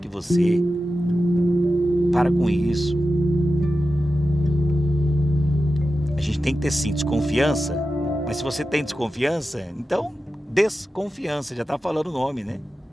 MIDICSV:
0, 0, Header, 1, 4, 480
1, 0, Start_track
1, 0, Tempo, 500000
1, 12260, End_track
2, 0, Start_track
2, 0, Title_t, "Ambient pad"
2, 0, Program_c, 0, 92
2, 5073, Note_on_c, 0, 62, 77
2, 5842, Note_on_c, 0, 76, 80
2, 5941, Note_on_c, 0, 65, 67
2, 7212, Note_on_c, 0, 72, 75
2, 9833, Note_off_c, 0, 62, 0
2, 9833, Note_off_c, 0, 65, 0
2, 9840, Note_off_c, 0, 72, 0
2, 9840, Note_off_c, 0, 76, 0
2, 12260, End_track
3, 0, Start_track
3, 0, Title_t, "Singing bowl"
3, 0, Program_c, 1, 14
3, 289, Note_on_c, 1, 53, 50
3, 289, Note_on_c, 1, 65, 49
3, 9854, Note_off_c, 1, 53, 0
3, 9854, Note_off_c, 1, 65, 0
3, 12260, End_track
4, 0, Start_track
4, 0, Title_t, "Synth drone"
4, 0, Program_c, 2, 95
4, 294, Note_on_c, 2, 38, 69
4, 296, Note_on_c, 2, 50, 62
4, 9952, Note_off_c, 2, 38, 0
4, 9953, Note_off_c, 2, 50, 0
4, 12260, End_track
0, 0, End_of_file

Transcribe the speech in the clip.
que você. Para com isso. A gente tem que ter sim desconfiança, mas se você tem desconfiança, então desconfiança, já está falando o nome, né?